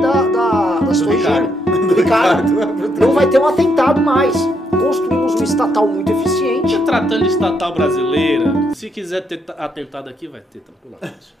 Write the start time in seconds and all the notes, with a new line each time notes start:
0.14 F#4
0.52 E4
0.81 C#4
0.90 D4
1.10 F#4
1.29 E4
1.67 F#4
2.05 E4
2.34 C#4
2.43 D4
3.01 E4
3.20 F#4
3.58 E4
3.87 C#4
3.96 D4
4.15 F#4
4.34 E4
4.73 F#4
5.11 E4
5.39 C#4
5.49 D4
6.06 E4
6.25 F#4
6.64 E4
6.92 C#4
7.02 D4
7.21 F#4
7.40 E4
7.78 F#4
8.16 E4
8.45 C#4
8.55 D4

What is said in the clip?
da, da, das Do torres Ricardo. gêmeas. Do Ricardo, proteger. Não vai ter um atentado mais. Construímos uma estatal muito eficiente. Se tratando de estatal brasileira, se quiser ter ta- atentado aqui, vai ter tranquilamente.